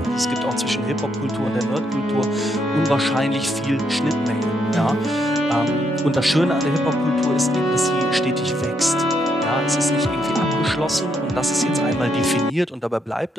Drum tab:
HH |x-xxx-xxx-xxx-xx|x-xxx-xxx-xxx-xx|x-xxx-xxx-xxx-xx|x-xxx-xxx-xxx-xx|
T2 |----------------|----------------|----------------|----------------|
BD |----------------|----------------|----------------|----------------|

HH |x-xxx-xxx-xxx-xx|
T2 |--o-------o-----|
BD |o---o---o---o---|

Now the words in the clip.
Also es gibt auch zwischen Hip-Hop-Kultur und der Nerd-Kultur unwahrscheinlich viel Schnittmenge. Mhm. Ja? Ähm, und das Schöne an der Hip-Hop-Kultur ist eben, dass sie stetig wächst. Ja, es ist nicht irgendwie abgeschlossen und das ist jetzt einmal definiert und dabei bleibt